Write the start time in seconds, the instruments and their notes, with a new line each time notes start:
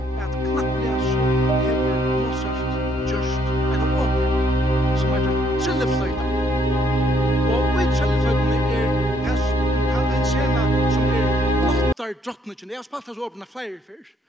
Already playing: sub bass C2, double bass section C2, cello section C3, viola section D#4, violin section G4 C5 D#6
0.71 violin section F6
1.49 music box D#5, violin section F#6
3.03 double bass section C2, sub bass C2, cello section C3, viola section D#4, violin section G4 C5
3.82 music box G5
6.15 double bass section C2, sub bass C2, cello section C3, viola section D#4, violin section G#4 C5
9.26 double bass section C2, sub bass C2, cello section C3, viola section D#4, violin section G#4 C5
11.63 music box F4 F5